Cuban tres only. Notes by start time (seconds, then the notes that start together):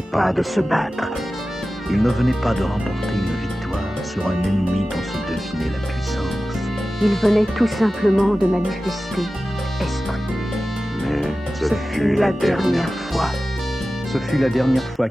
0.00 A4
0.45 C4
0.93 A#4
1.15 A#3
1.38 D4
1.86 G4
2.33 A#4
2.80 F4
3.27 A#3
3.73 D4
3.97 A4
4.20 D4
4.67 D4
4.90 A#3
5.14 D4
5.60 G4
6.07 A#4
6.54 F4
7.01 A#3
7.48 D4
7.71 A4
7.94 D4
8.41 D4
8.65 A#3
8.88 D4
9.34 G4
9.82 A#4
10.28 F4
10.76 A#3
11.23 D4
11.46 A4
11.70 D4
12.17 D4
12.40 A#3
12.64 D4
13.10 G4
13.58 A#4
14.04 F4
14.51 A#4